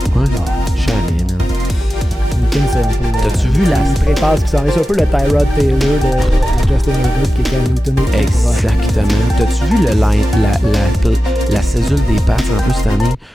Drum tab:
CC |--------------------------------|x-------------------------------|--------------------------------|--------------------------------|
HH |x---x-x-x---o---x---x-x-x---xxxx|x---x-x-x---o---x---x-x-x---xxxx|x---x-x-x---o---x---x-x-x---xxxx|x---x-x-x---o---x---x-x-x---xxxx|
SD |----------------o---------------|----------------o---------------|----------------o---------------|----------------o---------------|
BD |o-----o-----o-------o-----------|o-----o-----o-------------------|o-----------o-------o-----------|o-----o-----o-------------------|

CC |--------------------------------|x---------------x---------------|x---------------x---------------|x---------------x---------------|
HH |x---x-x-x---o---x---x-x-x---xxxx|x---x-x-x---o---x---x-x-x---xxxx|x---x-x-x---o---x---x-x-x---xxxx|x---x-x-x---o---x---x-x-x---xxx-|
SD |----------------o---------------|----------------o---------------|----------------o---------------|----------------o---------------|
BD |o-----------o-------o-----------|o-----o-----o-------------------|o-----------o-------o-----------|o-----o-----o-------------------|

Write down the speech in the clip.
Ouais. Non. Jamais, man. Newton, c'est un peu. euh, T'as-tu vu la- Il prépare ce qui s'en vient. C'est un peu le Tyrod Taylor de, à Justin Herbert Newton est au proche, là, Exactement. T'as-tu vu le line- la, la, la, la cédule des Pats en plus cette année,